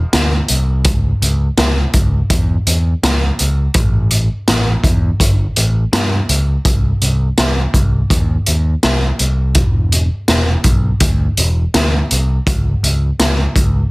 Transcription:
0.13 D2, snare, closed hi-hat
0.48 C2, closed hi-hat
0.84 C#2, kick, closed hi-hat
1.22 C#2, closed hi-hat
1.57 C#2, snare, closed hi-hat
1.93 C#2, kick, closed hi-hat
2.30 E2, kick, closed hi-hat
2.67 E2, closed hi-hat
3.03 C#2, snare, closed hi-hat
3.39 C#2, closed hi-hat
3.74 A1, kick, closed hi-hat
4.10 closed hi-hat
4.47 A1, snare, closed hi-hat
4.84 E2, kick, closed hi-hat
5.20 G1, kick, closed hi-hat
5.56 A1, closed hi-hat
5.93 G2, snare, closed hi-hat
6.29 C#2, closed hi-hat
6.65 C2, kick, closed hi-hat
7.01 C2, closed hi-hat
7.37 C2, snare, closed hi-hat
7.74 C2, kick, closed hi-hat
8.10 D#2, kick, closed hi-hat
8.46 D#2, closed hi-hat
8.83 C2, snare, closed hi-hat
9.19 C2, closed hi-hat
9.54 E1, kick, closed hi-hat
9.92 closed hi-hat
10.28 E1, snare, closed hi-hat
10.64 B1, kick, closed hi-hat
11.00 D2, kick, closed hi-hat
11.37 E1, closed hi-hat
11.74 D2, snare, closed hi-hat
12.11 C2, closed hi-hat
12.47 C#2, kick, closed hi-hat
12.83 C#2, closed hi-hat
13.19 C#2, snare, closed hi-hat
13.56 C#2, kick, closed hi-hat

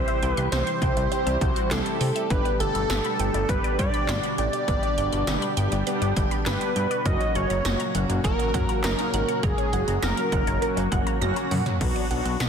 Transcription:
Already playing: C3 E3 G3 C4 E4 G4 C5
0.08 E5, closed hi-hat
0.22 C2 G3 C4 E4 G4 G5, closed hi-hat
0.33 B4
0.37 C2 C6, closed hi-hat
0.52 C2 G3 C4 E4 C5 C7, snare, closed hi-hat
0.67 C6, closed hi-hat
0.82 C2 G3 C4 E4 G4 G5, kick, closed hi-hat
0.97 C2 E5, closed hi-hat
1.12 G3 C4 E4 G4 C5, closed hi-hat
1.26 C2 E5, closed hi-hat
1.41 C2 G3 C4 E4 F#4 G5, kick, closed hi-hat
1.56 C6, closed hi-hat
1.71 C2 G3 C4 E4 G4 A4 C7, snare, clap, closed hi-hat
1.86 C6, closed hi-hat
2.01 C3 G3 C4 E4 G4 G5, open hi-hat
2.16 E5, closed hi-hat
2.30 G1 B2 D3 G3 B3 D4 G4 B4, kick, closed hi-hat
2.45 D5, closed hi-hat
2.60 G1 G3 B3 D4 G4 A4 G5, closed hi-hat
2.75 G1 B5, closed hi-hat
2.90 G1 G3 B3 D4 G4 B6, snare, closed hi-hat
3.05 B5, closed hi-hat
3.19 G1 G3 B3 D4 G4 G5, closed hi-hat
3.34 G1 D5, closed hi-hat
3.49 G1 G3 B3 D4 G4 B4, kick, closed hi-hat
3.64 D5, closed hi-hat
3.79 G2 G3 B3 G4 D5 G5, kick, closed hi-hat
3.94 B5, closed hi-hat
4.08 G1 G3 B3 D4 F#4 B6, snare, clap, closed hi-hat
4.23 B5, closed hi-hat
4.38 A1 G3 B3 D4 G4 D5 G5, closed hi-hat
4.53 D5, closed hi-hat
4.68 G1 G3 B3 D4 G4 B4, kick, closed hi-hat
4.83 D5, closed hi-hat
4.98 G1 G3 B3 D4 F#4 G5, closed hi-hat
5.13 G1 B5, closed hi-hat
5.27 G1 G3 B3 D4 G4 B6, snare, closed hi-hat
5.42 B5, closed hi-hat
5.57 G1 G3 B3 D4 G4 G5, closed hi-hat
5.72 G1 D5, closed hi-hat
5.87 G3 B3 D4 G4 B4, closed hi-hat
6.02 G1 D5, closed hi-hat
6.16 G1 G3 B3 D4 G4 G5, kick, closed hi-hat
6.31 B5, closed hi-hat
6.46 G1 G3 B3 D4 G4 B4 B6, snare, clap, closed hi-hat
6.61 B5, closed hi-hat
6.76 G2 G3 B3 D4 F#4 G5, closed hi-hat
6.91 D5, closed hi-hat
7.06 F#1 A#2 C#3 F#3 A#3 C#4 F#4 A#4 D#5, kick, closed hi-hat
7.20 C#5, closed hi-hat
7.35 F#1 F#3 A#3 C#4 F#4 C#5 F#5, closed hi-hat
7.50 F#1 A#5, closed hi-hat
7.65 F#1 F#3 A#3 C#4 F#4 A#6, snare, closed hi-hat
7.80 A#5, closed hi-hat
7.95 F#1 F#3 A#3 C#4 F#4 F#5, closed hi-hat
8.10 F#1 C#5, closed hi-hat
8.24 F#1 F#3 A#3 C#4 F#4 A#4, kick, closed hi-hat
8.39 C#5, closed hi-hat
8.54 F#2 F#3 A#3 C#4 F#4 F#5, kick, closed hi-hat
8.69 A#5, closed hi-hat
8.84 F#1 F#3 A#3 C#4 D#4 A#4 A#6, snare, clap, closed hi-hat
8.99 A#5, closed hi-hat
9.13 G#1 F#3 A#3 C#4 F#4 F#5, closed hi-hat
9.28 C#5, closed hi-hat
9.43 F#1 F#3 A#3 C#4 G#4 A#4, kick, closed hi-hat
9.58 C#5, closed hi-hat
9.73 F#1 F#3 A#3 C#4 F#4 F#5, closed hi-hat
9.88 F#1 A#5, closed hi-hat
10.03 F#1 F#3 A#3 C#4 F#4 A#4 A#6, snare, closed hi-hat
10.17 A#5, closed hi-hat
10.32 F#1 A#3 F#5, kick, closed hi-hat
10.47 F#1 C#5, closed hi-hat
10.62 F#3 A#3 C#4 F#4 A#4, closed hi-hat
10.77 F#1 C#5, closed hi-hat
10.92 F#1 F#3 A#3 C#4 F#4 F#5, kick, closed hi-hat
11.07 A#5, closed hi-hat
11.21 F#1 F#3 A#3 C#4 F#4 A#6, closed hi-hat, high tom
11.36 A#5, closed hi-hat
11.51 F#2 F#3 A#3 C#4 F#4 F#5, mid tom, open hi-hat
11.66 C#5, closed hi-hat, floor tom
11.81 B1 F#3 B3 D4 F#4 B4, kick, closed hi-hat, crash
11.96 D5, closed hi-hat
12.10 B1 F#3 B3 D4 F#4 F#5, closed hi-hat
12.25 B1 B5, closed hi-hat
12.40 B1 F#3 B3 D4 B6, snare, closed hi-hat

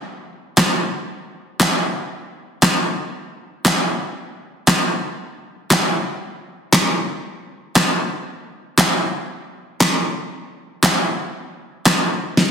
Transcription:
0.57 snare, clap
1.60 snare, clap
2.63 snare, clap
3.65 snare, clap
4.68 snare, clap
5.71 snare, clap
6.73 snare, clap
7.76 snare, clap
8.78 snare, clap
9.81 snare, clap
10.83 snare, clap
11.86 snare, clap
12.37 snare

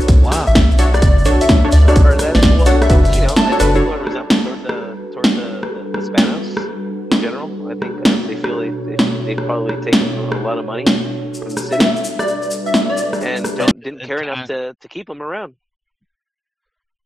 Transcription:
Already playing: D4 F#4 A4 C#5
0.00 shaker
0.08 B1, kick, closed hi-hat, shaker
0.24 shaker
0.32 cross-stick, open hi-hat, shaker
0.47 A1 E5, shaker
0.55 E5, kick, snare, closed hi-hat, shaker
0.71 B1, shaker
0.78 D4 F#4 A4 C#5, open hi-hat, shaker
0.94 D5, cross-stick, shaker
1.02 F#1, kick, closed hi-hat, shaker
1.18 shaker
1.25 B1 D4 F#4 A4 C#5, open hi-hat, shaker
1.41 E5, closed hi-hat, shaker
1.49 kick, snare, closed hi-hat, shaker
1.65 D4 F#4 A4 C#5
1.72 D2 D5, open hi-hat, shaker
1.88 D4 F#4 A4 C#5 D5, cross-stick, shaker
1.96 B1, kick, closed hi-hat, shaker
2.11 shaker
2.19 cross-stick, open hi-hat, shaker
2.35 A1 D5, snare, shaker
2.42 D5, kick, snare, closed hi-hat, shaker
2.58 B1, shaker
2.66 D4 F#4 A4 C#5 F#5, open hi-hat, shaker
2.82 E5, cross-stick, closed hi-hat, shaker
2.90 F#1 D4 F#4 A4 B4, kick, closed hi-hat, shaker
3.05 closed hi-hat, shaker
3.13 F#1, open hi-hat, shaker
3.29 closed hi-hat, shaker
3.36 A5, snare, closed hi-hat, shaker
3.52 D4 F#4 A4 C#5, shaker
3.60 F#1 D4 F#4 A4 B4, open hi-hat, shaker
3.75 D4 F#4 A4 C#5, shaker
3.83 G3 D4 F#4 A4 B4
4.07 cross-stick
4.30 snare
4.69 cross-stick
5.24 snare
5.63 cross-stick
5.94 cross-stick
6.18 snare
6.57 cross-stick
7.12 snare
7.35 B2 A4 C#5
7.82 cross-stick
8.05 snare
8.44 cross-stick
8.99 snare
9.38 cross-stick
9.69 cross-stick
9.93 snare
10.32 cross-stick
10.87 snare
11.34 G3 B4, shaker
11.50 shaker
11.57 cross-stick, shaker
11.72 E5, shaker
11.80 E5, snare, shaker
11.96 shaker
12.04 shaker
12.19 D5, cross-stick, shaker
12.28 shaker
12.42 shaker
12.51 shaker
12.66 E5, shaker
12.74 snare, shaker
12.90 D5
12.97 shaker
13.13 cross-stick, shaker
13.21 shaker
13.36 shaker
13.44 cross-stick, shaker
13.60 D5, shaker
13.68 snare

